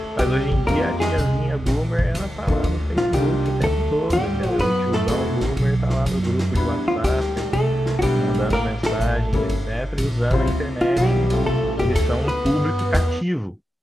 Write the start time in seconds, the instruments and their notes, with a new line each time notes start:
Already playing: tenor saxophone A3, hollow-body jazz guitar A4
0.03 muted upright bass stroke
0.19 upright bass C2, tenor saxophone G3, hollow-body jazz guitar G4, kick, hi-hat pedal, ride
0.52 kick
0.67 upright bass F2, grand piano G#3 C4 D#4 F4 G4, tenor saxophone A#3, hollow-body jazz guitar A#4, kick, ride
1.00 tenor saxophone G#3, hollow-body jazz guitar G#4, snare, ride
1.16 upright bass C2, hi-hat pedal
1.66 upright bass A#1, kick, snare, ride
1.99 kick
2.14 upright bass D2, kick, hi-hat pedal, ride
2.48 grand piano A#3 D4 D#4 F4 A4, kick, ride
2.63 upright bass D#2, kick, ride
2.79 upright bass D2
2.95 upright bass A#1, tenor saxophone F3, hollow-body jazz guitar F4, snare
3.12 upright bass C2, tenor saxophone G3, grand piano A#3 D4 D#4 F4 G4, hollow-body jazz guitar G4, kick, hi-hat pedal, ride
3.45 ride
3.61 upright bass D2, tenor saxophone A3, hollow-body jazz guitar A4, kick, ride
3.93 muted upright bass stroke
4.09 upright bass D#2, tenor saxophone G3, hollow-body jazz guitar G4, kick, hi-hat pedal, ride
4.26 upright bass D2
4.42 upright bass A#1, ride
4.59 upright bass F#2, tenor saxophone B3, hollow-body jazz guitar B4, kick, ride
4.92 tenor saxophone A3, hollow-body jazz guitar A4, snare
5.08 upright bass E2, grand piano A3 C4 E4 F#4 G#4, kick, hi-hat pedal, ride
5.23 upright bass C2
5.40 upright bass A1, snare, ride
5.56 upright bass B1, kick, ride
5.90 snare
6.05 upright bass F#2, kick, hi-hat pedal, ride
6.23 snare
6.39 snare, ride
6.54 upright bass E2, grand piano G3 B3 D4 E4 B4, kick, ride
6.88 tenor saxophone F3, hollow-body jazz guitar F4
7.04 upright bass D2, tenor saxophone G3, hollow-body jazz guitar G4, kick, hi-hat pedal, ride
7.20 snare
7.37 snare, ride
7.52 upright bass C2, tenor saxophone A3, hollow-body jazz guitar A4, kick, ride
7.86 snare
7.99 upright bass B1, tenor saxophone F#3, grand piano G3 B3 D4, hollow-body jazz guitar F#4, kick, hi-hat pedal, ride
8.03 tenor saxophone G3, grand piano E4 D5, hollow-body jazz guitar G4
8.34 ride
8.50 upright bass A1, tenor saxophone A#3, hollow-body jazz guitar A#4, kick, ride
8.83 tenor saxophone A3, hollow-body jazz guitar A4, snare, ride
8.99 upright bass A1, hi-hat pedal
9.33 grand piano G3 A#3 C#4 E4 A4, kick, ride
9.49 upright bass G1, kick, ride
9.98 upright bass A#1, kick, hi-hat pedal, ride
10.31 grand piano G3 C4 E4 F4 C5, kick, ride
10.47 upright bass D2, kick, ride
10.81 tenor saxophone F3, hollow-body jazz guitar F4, muted upright bass stroke, ride
10.96 upright bass B1, grand piano F#3 B3 D#4 E4 G#4, tenor saxophone G3, hollow-body jazz guitar G4, kick, hi-hat pedal, ride
11.30 grand piano G3 C4 E4 F4 A4, ride
11.45 upright bass C2, tenor saxophone A3, hollow-body jazz guitar A4, kick
11.63 upright bass A1
11.77 upright bass F1, tenor saxophone G3, hollow-body jazz guitar G4, ride
11.92 upright bass D2, tenor saxophone A3, hollow-body jazz guitar A4, kick, hi-hat pedal, ride
12.25 tenor saxophone B3, hollow-body jazz guitar B4
12.29 ride
12.45 upright bass G2, kick, ride
12.79 ride
12.94 upright bass E2, kick, snare, hi-hat pedal, ride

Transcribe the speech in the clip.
Mas hoje em dia a tiazinha boomer, ela tá lá no Facebook o tempo todo, entendeu? O tiozão boomer tá lá no grupo de WhatsApp, mandando mensagem, etc. E usando a internet, eles são um público cativo